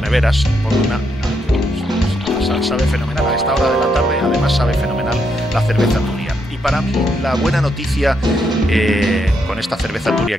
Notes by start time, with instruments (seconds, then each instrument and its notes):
0.05 upright bass C#2, kick, ride
0.45 upright bass G#1, kick, hi-hat pedal, ride
0.70 grand piano G#3 C4 D#4 F4 G4, snare, ride
0.84 upright bass C2, kick, ride
1.23 upright bass D#2, kick, snare, hi-hat pedal, ride
1.49 grand piano G#3 C4 D#4 F4 G4, kick, ride
1.62 upright bass F2, kick, ride
1.89 snare
2.01 upright bass G2, kick, hi-hat pedal, ride
2.26 grand piano G#3 B3 D4 E4 F#4, muted upright bass stroke, ride
2.40 upright bass E2, kick
2.79 upright bass D2, kick, hi-hat pedal, ride
3.17 upright bass D#2, trombone section G3 C4 F4 A#4, kick, ride
3.56 upright bass F2, trombone section A#3 F4 G4 C5, kick, hi-hat pedal, ride
3.82 ride
3.96 upright bass D#2, trombone section G3 C4 F4 A#4, kick, ride
4.21 trombone section G3 A#3 C4 F4, grand piano G3 A#3 C4 D#4 F4
4.34 upright bass C#2, kick, hi-hat pedal, ride
4.60 trombone section F#3 A#3 C4 D#4
4.73 upright bass C2, kick, ride
5.12 upright bass A#1, kick, hi-hat pedal, ride
5.38 ride
5.51 upright bass A1, kick, ride
5.78 grand piano G3 A3 C4 D#4 F4, snare
5.90 upright bass C2, kick, hi-hat pedal, ride
6.29 upright bass A#1, kick, ride
6.68 upright bass C2, kick, hi-hat pedal, ride
6.94 grand piano F3 A#3 C4 C#4 G#4, ride
7.07 upright bass D#2, kick, ride
7.33 snare
7.45 upright bass C#2, kick, hi-hat pedal, ride
7.71 muted upright bass stroke
7.84 upright bass C2, kick, ride
8.22 upright bass D#2, grand piano E3 A#3 C4 D#4 G#4, snare, hi-hat pedal
8.36 snare
8.49 snare
8.62 upright bass E2, high tom
8.75 high tom
8.88 high tom
9.01 upright bass F#2, snare, hi-hat pedal
9.15 upright bass E2
9.27 upright bass C2, kick, crash
9.41 upright bass F2, kick
9.79 upright bass D#2, kick, hi-hat pedal, ride
10.05 grand piano F3 G#3 C4 D#4 G4, saxophone section F3 G#3 D#4 G4, muted trumpet E4, muted upright bass stroke, ride
10.18 upright bass C2, kick, ride
10.22 muted trumpet F4